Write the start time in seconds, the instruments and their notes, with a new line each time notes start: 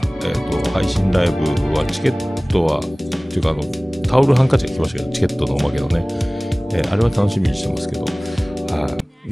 0.02 upright bass B1, tonewheel organ B2 A3 C#4 D4 F#4, string section A4 C#5 B5 C#6, kick, closed hi-hat
0.21 closed hi-hat
0.34 upright bass B1, tonewheel organ B2 A3 C#4 D4 F#4, closed hi-hat
0.52 closed hi-hat
0.65 snare, closed hi-hat
0.83 closed hi-hat
0.95 upright bass G1, tonewheel organ G2 A#3 D4 F4 A4, string section G4 F5 G5 A5, closed hi-hat
1.13 kick, closed hi-hat
1.26 closed hi-hat
1.46 closed hi-hat
1.57 upright bass G1, kick, closed hi-hat
1.76 closed hi-hat
1.89 snare, closed hi-hat
2.06 closed hi-hat
2.20 closed hi-hat
2.37 upright bass F1, closed hi-hat
2.50 tonewheel organ E2 G3 B3 D4 F#4, kick, closed hi-hat
2.69 closed hi-hat
2.82 closed hi-hat
2.99 tonewheel organ E2 G3 B3 D4 F#4, closed hi-hat
3.12 snare, closed hi-hat
3.31 closed hi-hat
3.43 tonewheel organ E2 G3 B3 D4 F#4, kick, closed hi-hat
3.62 closed hi-hat
3.73 closed hi-hat
3.93 closed hi-hat
4.04 kick, closed hi-hat
4.23 closed hi-hat
4.36 snare, closed hi-hat
4.54 kick, closed hi-hat
4.67 closed hi-hat
4.84 closed hi-hat
4.97 tonewheel organ B2 A3 C#4 D4 F#4, closed hi-hat
5.16 closed hi-hat
5.28 tonewheel organ B2 A3 C#4 D4 F#4, closed hi-hat
5.47 closed hi-hat
5.59 snare, closed hi-hat
5.78 closed hi-hat
5.89 tonewheel organ G2 A#3 D4 F4 A4, kick, closed hi-hat
6.09 closed hi-hat
6.21 kick, closed hi-hat
6.41 closed hi-hat
6.52 kick, closed hi-hat
6.70 closed hi-hat
6.84 snare, closed hi-hat
7.01 kick, closed hi-hat
7.15 closed hi-hat
7.32 closed hi-hat
7.44 tonewheel organ E2 G3 B3 D4 F#4, kick, closed hi-hat
7.63 closed hi-hat
7.77 closed hi-hat
7.94 tonewheel organ E2 G3 B3 D4 F#4, closed hi-hat
8.07 snare, closed hi-hat
8.26 closed hi-hat
8.38 tonewheel organ E2 G3 B3 D4 F#4, kick, closed hi-hat
8.57 closed hi-hat
8.68 closed hi-hat
8.88 closed hi-hat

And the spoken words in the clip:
えっ、と、配信ライブはチケットは、っていうかあの、タオルハンカチが来ましたけど、チケットのおまけのね、えーあれは楽しみにしてますけど、はい。